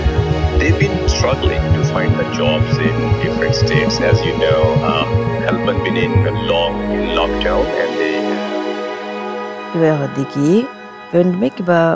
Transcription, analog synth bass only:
0.05 0.09 D#2 medium
0.18 0.28 A#2 medium
0.31 0.38 D#3 medium
0.43 0.54 F#2 medium
0.56 0.67 D#2 medium
0.69 0.76 G#2 medium
0.81 0.86 D#3 medium
0.94 1.01 F#3 medium
1.07 1.11 D#2 medium
1.20 1.30 A#2 medium
1.32 1.39 D#3 medium
1.45 1.55 F#2 medium
1.58 1.68 D#2 medium
1.70 1.77 G#2 medium
1.83 1.87 D#3 medium
1.96 2.03 F#3 medium
2.08 2.13 A#2 medium
2.22 2.32 F3 medium
2.34 2.41 A#3 medium
2.47 2.57 C#3 medium
2.60 2.70 A#2 medium
2.72 2.79 D#3 medium
2.85 2.89 A#3 medium
2.98 3.05 C#4 medium
3.11 3.15 A#2 medium
3.24 3.34 F3 medium
3.36 3.43 A#3 medium
3.49 3.59 C#3 medium
3.61 3.72 A#2 medium
3.74 3.81 D#3 medium
3.87 3.91 A#3 medium
4.00 4.07 C#4 medium
4.12 4.16 A#2 loud
4.25 4.36 F3 medium
4.38 4.45 A#3 medium
4.50 4.61 C#3 medium
4.63 4.73 A#2 medium
4.76 4.83 D#3 medium
4.89 4.93 A#3 medium
5.01 5.08 C#4 medium
5.14 5.18 A#2 medium
5.27 5.37 F3 medium
5.39 5.46 A#3 medium
5.52 5.59 A#3 medium
5.65 5.72 A#3 medium
5.77 5.81 A#2 medium
5.90 6.00 A#3 medium
6.03 6.13 D#3 medium
6.15 6.39 G#2 medium

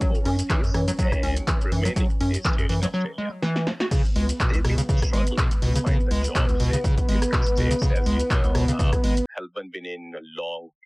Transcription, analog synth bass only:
0.26 0.42 F#2 loud
0.63 0.70 F#2 loud
0.74 0.91 F#2 medium
1.23 1.40 C#2 medium
1.72 1.89 F#2 loud
2.21 2.37 F#2 loud
2.58 2.66 F#2 loud
2.69 2.86 F#2 medium
4.16 4.32 C#2 loud
4.54 4.61 C#2 loud
4.65 4.81 C#2 medium
5.13 5.30 G#1 medium
5.62 5.79 C#2 loud
6.11 6.28 C#2 loud
6.49 6.56 C#2 loud
6.60 6.76 C#2 medium
7.08 7.25 G#1 medium
7.57 7.74 C#2 loud
8.06 8.23 C#2 loud
8.44 8.51 C#2 loud
8.55 8.72 C#2 medium
9.04 9.20 G#1 medium

